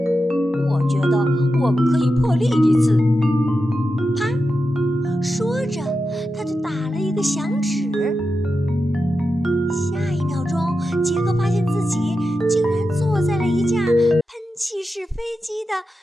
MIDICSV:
0, 0, Header, 1, 2, 480
1, 0, Start_track
1, 0, Tempo, 489396
1, 536, Time_signature, 6, 3, 24, 8
1, 3413, Tempo, 512821
1, 4373, Tempo, 539568
1, 6293, Tempo, 511509
1, 7733, Tempo, 500000
1, 11093, Tempo, 488998
1, 13559, End_track
2, 0, Start_track
2, 0, Title_t, "Marimba"
2, 0, Program_c, 0, 12
2, 0, Note_on_c, 0, 53, 64
2, 0, Note_on_c, 0, 73, 80
2, 58, Note_on_c, 0, 70, 54
2, 195, Note_off_c, 0, 73, 0
2, 298, Note_on_c, 0, 61, 57
2, 442, Note_off_c, 0, 70, 0
2, 496, Note_off_c, 0, 53, 0
2, 528, Note_on_c, 0, 49, 65
2, 537, Note_off_c, 0, 61, 0
2, 789, Note_on_c, 0, 60, 53
2, 1002, Note_off_c, 0, 60, 0
2, 1011, Note_on_c, 0, 65, 76
2, 1014, Note_on_c, 0, 60, 49
2, 1227, Note_off_c, 0, 49, 0
2, 1227, Note_off_c, 0, 65, 0
2, 1229, Note_off_c, 0, 60, 0
2, 1242, Note_on_c, 0, 48, 72
2, 1511, Note_on_c, 0, 59, 54
2, 1730, Note_off_c, 0, 59, 0
2, 1742, Note_on_c, 0, 59, 52
2, 1744, Note_on_c, 0, 64, 73
2, 1950, Note_off_c, 0, 48, 0
2, 1956, Note_off_c, 0, 59, 0
2, 1958, Note_off_c, 0, 64, 0
2, 1975, Note_on_c, 0, 47, 63
2, 2210, Note_on_c, 0, 58, 51
2, 2451, Note_off_c, 0, 58, 0
2, 2463, Note_on_c, 0, 58, 49
2, 2473, Note_on_c, 0, 63, 75
2, 2675, Note_off_c, 0, 47, 0
2, 2676, Note_off_c, 0, 58, 0
2, 2682, Note_off_c, 0, 63, 0
2, 2697, Note_on_c, 0, 46, 66
2, 2934, Note_on_c, 0, 57, 47
2, 3144, Note_off_c, 0, 57, 0
2, 3155, Note_on_c, 0, 57, 46
2, 3162, Note_on_c, 0, 62, 73
2, 3380, Note_off_c, 0, 57, 0
2, 3384, Note_off_c, 0, 62, 0
2, 3392, Note_off_c, 0, 46, 0
2, 3415, Note_on_c, 0, 44, 53
2, 3637, Note_on_c, 0, 60, 48
2, 3873, Note_off_c, 0, 60, 0
2, 3884, Note_on_c, 0, 60, 39
2, 3884, Note_on_c, 0, 65, 62
2, 4103, Note_off_c, 0, 60, 0
2, 4103, Note_off_c, 0, 65, 0
2, 4108, Note_off_c, 0, 44, 0
2, 4128, Note_on_c, 0, 49, 51
2, 4363, Note_on_c, 0, 60, 41
2, 4588, Note_off_c, 0, 60, 0
2, 4597, Note_on_c, 0, 65, 57
2, 4598, Note_on_c, 0, 60, 39
2, 4824, Note_off_c, 0, 60, 0
2, 4824, Note_off_c, 0, 65, 0
2, 4836, Note_off_c, 0, 49, 0
2, 4856, Note_on_c, 0, 53, 46
2, 5090, Note_on_c, 0, 56, 34
2, 5330, Note_on_c, 0, 68, 37
2, 5477, Note_off_c, 0, 56, 0
2, 5575, Note_on_c, 0, 75, 53
2, 5716, Note_off_c, 0, 68, 0
2, 5815, Note_on_c, 0, 68, 34
2, 5960, Note_off_c, 0, 75, 0
2, 6060, Note_on_c, 0, 63, 37
2, 6201, Note_off_c, 0, 68, 0
2, 6258, Note_off_c, 0, 53, 0
2, 6296, Note_off_c, 0, 63, 0
2, 6307, Note_on_c, 0, 51, 52
2, 6540, Note_on_c, 0, 56, 39
2, 6779, Note_on_c, 0, 61, 48
2, 6923, Note_off_c, 0, 56, 0
2, 7026, Note_on_c, 0, 56, 51
2, 7164, Note_off_c, 0, 61, 0
2, 7267, Note_on_c, 0, 61, 43
2, 7407, Note_off_c, 0, 56, 0
2, 7487, Note_on_c, 0, 68, 67
2, 7644, Note_off_c, 0, 61, 0
2, 7704, Note_off_c, 0, 51, 0
2, 7728, Note_on_c, 0, 42, 53
2, 7730, Note_off_c, 0, 68, 0
2, 7972, Note_on_c, 0, 49, 44
2, 8199, Note_on_c, 0, 58, 45
2, 8361, Note_off_c, 0, 49, 0
2, 8451, Note_on_c, 0, 53, 48
2, 8593, Note_off_c, 0, 58, 0
2, 8690, Note_on_c, 0, 58, 46
2, 8838, Note_off_c, 0, 53, 0
2, 8933, Note_on_c, 0, 65, 69
2, 9078, Note_off_c, 0, 58, 0
2, 9136, Note_off_c, 0, 42, 0
2, 9176, Note_on_c, 0, 43, 59
2, 9177, Note_off_c, 0, 65, 0
2, 9418, Note_on_c, 0, 50, 47
2, 9656, Note_on_c, 0, 60, 50
2, 9804, Note_off_c, 0, 50, 0
2, 9903, Note_on_c, 0, 53, 49
2, 10041, Note_off_c, 0, 60, 0
2, 10119, Note_on_c, 0, 60, 44
2, 10281, Note_off_c, 0, 53, 0
2, 10349, Note_on_c, 0, 65, 75
2, 10507, Note_off_c, 0, 60, 0
2, 10573, Note_off_c, 0, 43, 0
2, 10582, Note_on_c, 0, 46, 61
2, 10600, Note_off_c, 0, 65, 0
2, 10836, Note_on_c, 0, 53, 51
2, 11071, Note_on_c, 0, 62, 52
2, 11230, Note_off_c, 0, 53, 0
2, 11314, Note_on_c, 0, 57, 54
2, 11466, Note_off_c, 0, 62, 0
2, 11560, Note_on_c, 0, 62, 56
2, 11702, Note_off_c, 0, 57, 0
2, 11787, Note_on_c, 0, 69, 72
2, 11942, Note_off_c, 0, 62, 0
2, 11989, Note_off_c, 0, 46, 0
2, 12023, Note_on_c, 0, 43, 67
2, 12034, Note_off_c, 0, 69, 0
2, 12270, Note_on_c, 0, 50, 53
2, 12523, Note_on_c, 0, 65, 61
2, 12667, Note_off_c, 0, 50, 0
2, 12765, Note_on_c, 0, 58, 68
2, 12911, Note_off_c, 0, 65, 0
2, 13001, Note_on_c, 0, 65, 55
2, 13152, Note_off_c, 0, 58, 0
2, 13225, Note_on_c, 0, 70, 87
2, 13391, Note_off_c, 0, 65, 0
2, 13444, Note_off_c, 0, 43, 0
2, 13460, Note_on_c, 0, 51, 71
2, 13480, Note_off_c, 0, 70, 0
2, 13559, Note_off_c, 0, 51, 0
2, 13559, End_track
0, 0, End_of_file